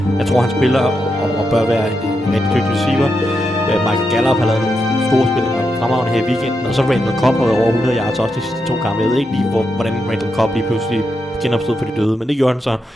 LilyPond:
<<
  \new Staff \with { instrumentName = "Violin section" } { \time 3/4 \key g \minor \tempo 4 = 78 g''4. f''4. | g''4 a''4 bes''4 | g''4. f''4. | g''4 a''4 bes''4 |
g''2. | }
  \new Staff \with { instrumentName = "Grand piano" } { \time 3/4 \key g \minor \tuplet 3/2 { g,8 bes8 d'8 a'8 bes'8 d''8 bes'8 a'8 d'8 } | \tuplet 3/2 { g,8 bes8 ees'8 f'8 bes'8 ees''8 bes'8 f'8 ees'8 } | \tuplet 3/2 { a,8 a8 c'8 f'8 a'8 c''8 a'8 f'8 c'8 } | \tuplet 3/2 { c,8 g8 c'8 e'8 g'8 c''8 g'8 e'8 c'8 } |
<g, g bes a'>2. | }
  \new Staff \with { instrumentName = "Viola section" } { \time 3/4 \key g \minor << { bes'2. | ees''2. | c''2.~ | c''2~ c''8 r8 |
bes'2. | } \\ { d2. | f2.~ | f2. | e2~ e8 r8 |
d2. | } >> }
>>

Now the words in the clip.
Jeg tror, han spiller og, og, og bør være en, en rigtig dygtig receiver. Uh, Michael Gallup har lavet nogle store spil, fremragende her i weekenden, og så Randall Cobb har været over 100 yards også de sidste to kampe. Jeg ved ikke lige, hvor, hvordan Randall Cobb lige pludselig genopstod for de døde, men det gjorde han så.